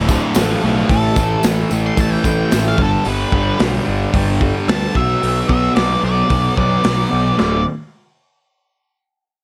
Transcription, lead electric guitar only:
0.11 A4 C5
0.38 C4 A4
0.65 C4 A4
0.90 A4
1.86 C6
2.00 A5
2.13 G5
2.68 F5
2.82 A4
3.09 B4
4.69 A5
4.96 E5
5.49 E5
5.75 D5
6.05 D5
6.58 D5
7.38 D5

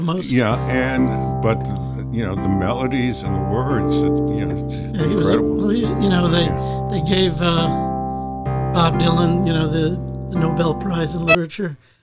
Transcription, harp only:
0.50 C2
0.97 G3 C4 E4
2.36 G3 C4 E4
3.25 C2
3.69 A3 D4 F4
4.99 A3 D4 F4
5.83 C2
6.26 G3 C4 E4
7.56 G3 C4 E4
8.45 C2
8.92 G3 B3 F4
10.35 G3 B3 F4

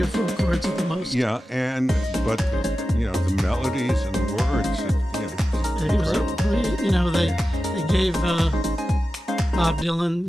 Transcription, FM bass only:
1.89 A#1
2.14 A#1
2.39 A#1
2.53 G#1
2.64 G#1
3.14 F2
3.89 A#1
4.14 A#1
4.39 A#1
4.53 G#1
4.64 G#1
5.53 A#1
5.89 A#1
6.14 A#1
6.39 A#1
6.53 G#1
6.64 G#1
7.14 F2
7.89 A#1
8.14 A#1
8.39 A#1
8.53 G#1
8.64 G#1
9.53 A#1

